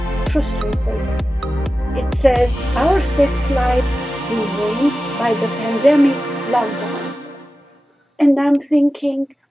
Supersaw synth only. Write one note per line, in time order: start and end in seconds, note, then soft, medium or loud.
0.00 0.23 F3 medium
0.00 0.23 A3 medium
0.00 0.23 C4 medium
0.00 0.23 A4 medium
0.00 0.23 C5 medium
0.26 0.70 F3 medium
0.26 0.70 A3 medium
0.26 0.70 C4 medium
0.26 0.70 A4 medium
0.26 0.70 C5 loud
0.73 1.05 D#3 medium
0.73 1.05 G3 medium
0.73 1.05 C4 medium
0.73 1.05 G4 medium
0.73 1.05 C5 loud
1.08 1.26 D#3 medium
1.08 1.26 G3 medium
1.08 1.26 C4 medium
1.08 1.26 G4 medium
1.08 1.26 D#5 loud
1.43 1.75 D#3 medium
1.43 1.75 G3 medium
1.43 1.75 C4 medium
1.43 1.75 G4 medium
1.43 1.75 A#4 loud
1.77 1.98 D#3 medium
1.77 1.98 G3 medium
1.77 1.98 C4 medium
1.77 1.98 G4 medium
1.77 1.98 C5 medium
2.01 2.10 D#3 medium
2.01 2.10 G3 medium
2.01 2.10 C4 medium
2.01 2.10 G4 medium
2.01 2.10 D#5 medium
2.12 2.31 D#3 medium
2.12 2.31 G3 medium
2.12 2.31 C4 medium
2.12 2.31 G4 medium
2.12 2.31 D#5 medium
2.35 7.07 F3 medium
2.35 7.07 C4 medium
2.35 7.07 D4 medium
2.35 7.07 A#4 medium
2.35 7.07 D5 medium